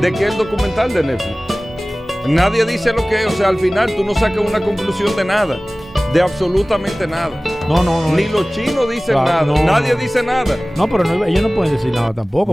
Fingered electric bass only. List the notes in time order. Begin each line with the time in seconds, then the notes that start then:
Already playing: F#2
0.59 E2
2.39 E3
2.98 E2
4.17 F#2
5.97 D2
6.57 D2
7.77 E2
9.57 D2
10.46 A1
11.36 A1